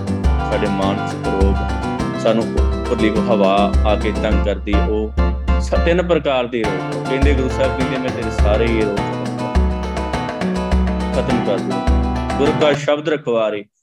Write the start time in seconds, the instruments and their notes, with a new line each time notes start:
Already playing: nylon-string guitar G2
0.07 nylon-string guitar G2 F3 B3 D4, pandeiro, maracas
0.24 nylon-string guitar D3, cavaquinho D4 G4 B4 F5, pandeiro, maracas, surdo
0.39 cavaquinho G4 B4 F5, pandeiro, maracas, surdo
0.51 nylon-string guitar F3 B3 D4, cavaquinho D4 G4 B4 F5, pandeiro, maracas
0.65 nylon-string guitar D3, cavaquinho G4 B4 F5, pandeiro, maracas, surdo
0.82 nylon-string guitar G2 D3 F3 B3 D4, cavaquinho D4 G4 B4 F5, pandeiro, maracas, surdo
0.97 cavaquinho G4 B4 F5, pandeiro, maracas
1.10 muted cavaquinho stroke, pandeiro, maracas
1.24 nylon-string guitar F3 B3 D4, cavaquinho G4 B4 F5, pandeiro, maracas, surdo
1.40 nylon-string guitar G2 D3, pandeiro, maracas, surdo
1.55 cavaquinho G4 B4 F5, pandeiro, maracas
1.68 nylon-string guitar F3 B3 D4, cavaquinho D4 G4 B4 F5, pandeiro, maracas, surdo
1.81 nylon-string guitar B2, cavaquinho G4 B4 F5, pandeiro, maracas, surdo
1.98 nylon-string guitar C3 G3 A#3 E4, cavaquinho A#4 C5 E5, pandeiro, maracas, surdo
2.14 cavaquinho C5 E5, pandeiro, maracas
2.27 muted cavaquinho stroke, pandeiro
2.40 nylon-string guitar C3 G3 A#3 E4, pandeiro, maracas
2.57 nylon-string guitar G2 G3, cavaquinho A#4 C5 E5, pandeiro, maracas, surdo
2.71 nylon-string guitar G3 A#3 E4, cavaquinho C5 E5, pandeiro, maracas, surdo
2.84 cavaquinho A#4 C5 E5, pandeiro, maracas
2.98 nylon-string guitar G3 A#3 E4, cavaquinho C5 E5, pandeiro, maracas, surdo
3.15 nylon-string guitar C3 G3 A#3 E4, cavaquinho A#4 C5 E5, pandeiro, maracas, surdo
3.30 cavaquinho C5 E5, pandeiro, maracas
3.43 muted cavaquinho stroke, pandeiro
3.57 nylon-string guitar G3 A#3 E4, cavaquinho C5 E5, pandeiro, maracas, surdo
3.73 nylon-string guitar G2 C3, pandeiro, maracas, surdo
3.88 nylon-string guitar G3 A#3 E4, cavaquinho C5 E5, pandeiro, maracas
4.01 cavaquinho A#4 C5 E5, pandeiro, maracas
4.15 nylon-string guitar E3 C4 D4 A4, cavaquinho C5 E5, pandeiro, maracas, surdo
4.31 nylon-string guitar F3 A3 C4, cavaquinho C5 D5 F5, surdo
4.72 nylon-string guitar F3 A3 C4, cavaquinho C5 D5 F5, surdo
5.17 nylon-string guitar F3 A3 C4, cavaquinho C5 D5 F5, surdo
5.48 nylon-string guitar F3 A3 C4, cavaquinho C5 D5 F5, surdo
5.75 nylon-string guitar F3 A3 C4, cavaquinho C5 D5 F5, surdo
6.64 nylon-string guitar D3 C4 F4 A4, cavaquinho D4 A4 C5 F5, pandeiro, tamborim, maracas, surdo
6.79 cavaquinho A4 C5 F5, pandeiro, maracas
6.92 nylon-string guitar C4 F4 A4, muted cavaquinho stroke, pandeiro, maracas
7.05 nylon-string guitar C4 F4 A4, cavaquinho A4 C5 F5, pandeiro, maracas
7.22 nylon-string guitar A2 C4 F4 A4, pandeiro, tamborim, maracas, surdo
7.37 cavaquinho A4 C5 F5, pandeiro, maracas, surdo
7.50 cavaquinho D4 A4 C5 F5, pandeiro
7.64 nylon-string guitar C4 F4 A4, cavaquinho A4 C5 F5, pandeiro, tamborim, maracas, surdo
7.80 nylon-string guitar D3, cavaquinho D4 A4 C5 F5, pandeiro, tamborim, maracas, surdo
7.95 cavaquinho A4 C5 F5, pandeiro, tamborim, maracas
8.08 nylon-string guitar A2 C4 F4 A4, muted cavaquinho stroke, pandeiro, tamborim
8.22 cavaquinho A4 C5 F5, pandeiro, maracas, surdo
8.38 nylon-string guitar A2 C3 C4 F4 A4, pandeiro, tamborim, maracas, surdo
8.54 nylon-string guitar C4 F4 A4, cavaquinho A4 C5 F5, pandeiro, tamborim, maracas
8.67 cavaquinho D4 A4 C5 F5, pandeiro, maracas, surdo
8.80 cavaquinho A4 C5 F5, pandeiro, maracas, surdo
8.96 nylon-string guitar B2 A3 D#4 F#4, cavaquinho D#4 A4 B4 D#5, pandeiro, tamborim, maracas, surdo
9.11 cavaquinho A4 B4 D#5, pandeiro, maracas
9.24 nylon-string guitar A3 D#4 F#4, muted cavaquinho stroke, pandeiro, maracas
9.38 nylon-string guitar A3 D#4 F#4, cavaquinho A4 B4 D#5, pandeiro, maracas
9.55 nylon-string guitar F#3 A3 D#4 F#4, pandeiro, tamborim, maracas, surdo
9.70 cavaquinho A4 B4 D#5, pandeiro, maracas, surdo
9.83 cavaquinho D#4 A4 B4 D#5, pandeiro
9.97 nylon-string guitar A3 D#4 F#4, cavaquinho A4 B4 D#5, pandeiro, tamborim, maracas, surdo
10.13 nylon-string guitar B2, cavaquinho D#4 A4 B4 D#5, pandeiro, tamborim, maracas, surdo
10.28 cavaquinho A4 B4 D#5, pandeiro, tamborim, maracas
10.41 nylon-string guitar F#3 A3 D#4 F#4, muted cavaquinho stroke, pandeiro, tamborim, maracas
10.54 cavaquinho A4 B4 D#5, pandeiro, maracas, surdo
10.72 nylon-string guitar F#3 A3 D#4 F#4, pandeiro, tamborim, maracas, surdo
10.86 nylon-string guitar A3 D#4 F#4, cavaquinho A4 B4 D#5, pandeiro, tamborim, maracas
10.99 cavaquinho D#4 A4 B4 D#5, pandeiro, maracas
11.12 cavaquinho A4 B4 D#5, pandeiro, maracas, surdo
11.28 nylon-string guitar B2 G3 D4 E4, cavaquinho D4 G4 B4 E5, pandeiro, tamborim, maracas, surdo
11.44 cavaquinho G4 B4 E5, pandeiro, maracas
11.57 muted cavaquinho stroke, pandeiro, maracas
11.70 cavaquinho G4 B4 E5, pandeiro, maracas
11.87 nylon-string guitar B2 G3 D4 E4, pandeiro, tamborim, maracas, surdo
12.02 cavaquinho G4 B4 E5, pandeiro, maracas, surdo
12.15 cavaquinho D4 G4 B4 E5, pandeiro
12.28 nylon-string guitar G3 D4 E4, cavaquinho G4 B4 E5, pandeiro, tamborim, maracas, surdo
12.45 nylon-string guitar B2, cavaquinho D4 G4 B4 E5, pandeiro, tamborim, maracas, surdo
12.60 cavaquinho G4 B4 E5, pandeiro, tamborim, maracas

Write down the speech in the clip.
ਸਾਡੇ ਮਾਨਸਿਕ ਰੋਗ ਸਾਨੂੰ ਉੱਪਰਲੀ ਕੋ ਹਵਾ ਆ ਕੇ ਤੰਗ ਕਰਦੀ, ਉਹ ਤਿੰਨ ਪ੍ਰਕਾਰ ਦੇ ਰੋਗ ਆ। ਕਹਿੰਦੇ ਗੁਰੂ ਸਾਹਿਬ, ਕਹਿੰਦੇ ਮੈਂ ਤੇਰੇ ਸਾਰੇ ਹੀ ਰੋਗ ਖਤਮ ਕਰ ਦੂੰਗਾ। ਖਤਮ ਕਰ ਦੂੰਗਾ। ਗੁਰ ਕਾ ਸ਼ਬਦ ਰਖਵਾਰੇ,